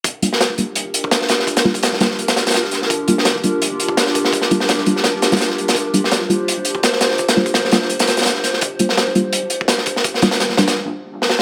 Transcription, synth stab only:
X:1
M:4/4
L:1/16
Q:"Swing 16ths" 1/4=168
K:Gm
V:1 name="Synth stab"
z2 [G,B,DF] z3 [G,B,DF] z8 z | z2 [G,B,DF] z3 [G,B,DF] z8 z | z2 [G,B,DF] z3 [G,B,DF] z8 z | z2 [G,B,DF] z3 [G,B,DF] z4 [G,B,DF] z4 |
z2 [G,B,DF] z3 [G,B,DF] z8 z | z2 [G,B,DF] z3 [G,B,DF] z8 z | z2 [G,B,DF] z3 [G,B,DF] z8 z | z2 [G,B,DF] z3 [G,B,DF] z8 z |]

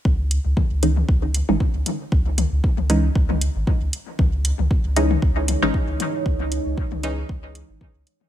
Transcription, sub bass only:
X:1
M:4/4
L:1/16
Q:"Swing 16ths" 1/4=116
K:C#m
V:1 name="Sub bass" clef=bass
C,,3 C,, z C,,3 C,,3 G,,, z C,, z2 | C,,3 C,, z C,,3 C,,3 G,,, z C,, z2 | C,,3 C,, z C,,3 C,,3 G,,, z C,, z2 | C,,3 C,, z C,,3 C,,3 G,,, z C,, z2 |]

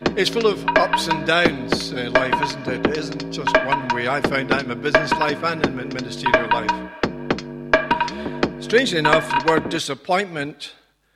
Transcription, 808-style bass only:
X:1
M:4/4
L:1/16
Q:"Swing 16ths" 1/4=172
K:Gmix
V:1 name="808-style bass" clef=bass
A,,,8- A,,,2 C,,4 z2 | A,,,12 E,,,2 A,,,2 | A,,,8 G,,,8 | G,,,8- G,,,2 z2 D,,,4 |
G,,,8- G,,,2 B,,,4 z2 | G,,,12 D,,2 G,,,2 | G,,,8- G,,,2 z4 A,,, z |]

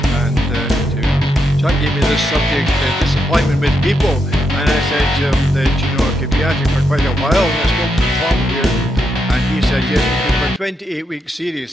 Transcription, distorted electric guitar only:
X:1
M:4/4
L:1/16
Q:1/4=91
K:F#m
V:1 name="Distorted electric guitar" clef=bass
[F,,C,]2 [F,,C,] [F,,C,] [F,,C,]2 [F,,C,] [F,,C,] [F,,C,]2 [F,,C,] [F,,C,] [A,,E,A,]2 [A,,E,A,] [A,,E,] | [F,,C,F,]2 [F,,C,] [F,,C,] [F,,C,]2 [F,,C,] [F,,C,] [F,,C,]2 [F,,C,] [F,,C,] [F,,C,F,]2 [F,,C,F,] [F,,C,] | [F,,C,]2 [F,,C,] [F,,C,] [F,,C,]2 [F,,C,] [F,,C,] [F,,C,]2 [F,,C,] [F,,C,] [A,,E,A,]2 [A,,E,A,] [A,,E,] | [B,,F,B,]2 [B,,F,] [B,,F,] [B,,F,]2 [B,,F,] [B,,F,] [B,,F,]2 [B,,F,] [B,,F,] [B,,F,B,]2 [B,,F,B,] [B,,F,] |]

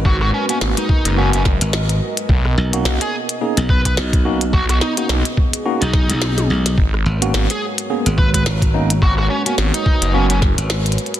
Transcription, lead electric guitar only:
X:1
M:4/4
L:1/16
Q:"Swing 16ths" 1/4=107
K:G#m
V:1 name="Lead electric guitar"
F F C C z D3 C C z6 | z4 z G z4 B B z4 | F F D D z4 z D4 z3 | z4 z G z4 B B z4 |
F F C C z D3 C C z6 |]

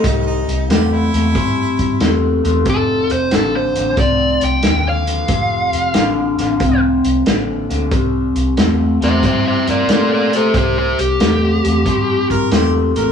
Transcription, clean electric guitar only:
X:1
M:4/4
L:1/8
Q:"Swing" 1/4=91
K:Cmix
V:1 name="Clean electric guitar" clef=bass
[C,G,]2 [C,A,] [C,A,] [C,G,]2 [C,A,] [C,A,] | [F,,C,]2 [F,,D,] [F,,D,] [F,,C,]2 [F,,D,] [F,,D,] | [F,,C,]2 [F,,D,] [F,,D,] [F,,C,]2 [F,,D,] [F,,D,] | [C,G,]2 [C,A,] [C,A,] [C,G,]2 [C,A,] [C,A,] |
[C,G,]2 [C,A,] [C,A,] [C,G,]2 [C,A,] [C,A,] |]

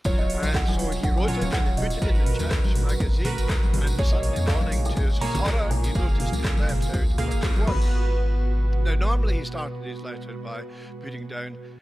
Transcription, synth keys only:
X:1
M:4/4
L:1/8
Q:"Swing 16ths" 1/4=122
K:G#dor
V:1 name="Synth keys"
[F,Ec]4- [F,Ec] [F,Ec]3 | [FAB]4- [FAB] [FAB]3 | [A,Gc]4- [A,Gc] [A,Gc]3 | [A,Ge]4- [A,Ge] [A,Ge]2 [B,FB]- |
[B,FB]8- | [B,FB]8 |]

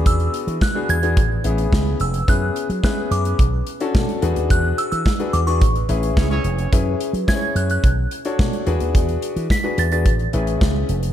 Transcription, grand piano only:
X:1
M:4/4
L:1/16
Q:1/4=108
K:Emix
V:1 name="Grand piano"
[B,DFG]4 z [B,DFG] z [B,DFG] z2 [B,CEG]4 z2 | [B,CEG]3 z [B,CEG]4 z3 [CDFA]3 [DFGB]2- | [DFGB]4 z [DFGB] z [DFGB] z2 [CEGB]4 z2 | [CEGB]3 z [CEG=c^c]4 z3 [DFAc]3 [DFGB]2- |
[DFGB]4 z [DFGB] z [DFGB] z2 [CEGB]4 z2 |]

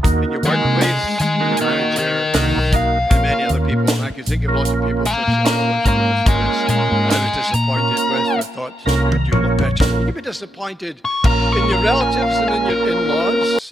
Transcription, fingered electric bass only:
X:1
M:4/4
L:1/16
Q:"Swing 16ths" 1/4=73
K:Bbm
V:1 name="Fingered electric bass" clef=bass
E,, z E, C,2 z E,2 z4 C,, _C,,3 | B,,, z E,, B,,2 z B,,,4- B,,, B,,3 A,,2 | A,,, z B,, A,,2 z B,,2 z4 C,,2 B,,,2 | B,,, z4 z B,,,8- B,,,2 |]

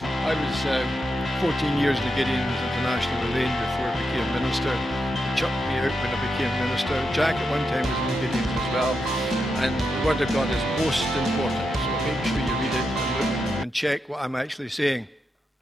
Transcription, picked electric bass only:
X:1
M:4/4
L:1/8
Q:1/4=123
K:C
V:1 name="Picked electric bass" clef=bass
C,, C,, C,,2 C,, C,, C,, A,,, | G,,, G,,, E,,,2 F,,, F,,, F,,,2 | C,, C,, C,,2 C,, C,, C,, ^F,,, | G,,, G,,, G,,,2 F,,, F,,, D,,2 |
C,, C,, C,,2 C,, C,, C,, F,,, | G,,, G,,, G,,,2 F,,, F,,, F,,,2 | C,, C,, C,,2 C,, C,, C,, ^F,,, |]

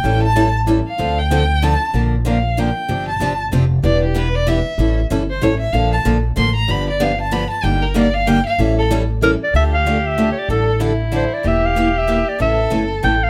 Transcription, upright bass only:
X:1
M:3/4
L:1/8
Q:"Swing" 1/4=190
K:Dm
V:1 name="Upright bass" clef=bass
A,,,6 | D,,6 | B,,,6 | G,,,2 G,,,2 F,,,2 |
E,,,6 | A,,,2 G,,,2 A,,,2 | B,,,2 B,,,2 A,,,2 | G,,,6 |
G,,,6 | A,,,6 | D,,6 | A,,,6 |
E,,,6 | A,,,2 G,,,2 A,,,2 |]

